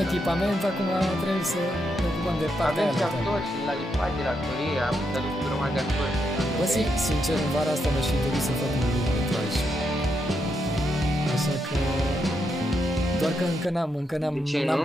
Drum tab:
CC |----------------|----------------|----------------|x---------------|
HH |o---o---o---o---|o---o---o---o---|o---o---o---o---|--o-o-o-o-o-o-o-|
SD |--------o-------|--------o-------|--------o------o|----o-------o---|
T1 |----------------|----------------|--------------o-|----------------|
BD |----------------|o---------------|o---------------|o-o-----o-o-----|

CC |--------------x-|----------------|----------------|
HH |o-o-o-o-o-o-o---|--o-o-o-o-o-o-o-|o-o-o-o-o-o-o-o-|
SD |----o-------o---|----o-------o---|----o-------o---|
T1 |----------------|----------------|----------------|
BD |o-o-----o-o---o-|--o-----o-o-----|o-o-----o-o-----|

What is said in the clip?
echipament, acum trebuie să ne ocupăm de partea Avem și aia la actori, sunt la lipate la actorie, ți aduc o grămadă de actori buni dacă Bă, vrei. sin- sincer, în vara asta mi-aș fi dorit să fac un lung metraj. Așa că... Doar că încă n-am, încă n-am, De ce n-am nu?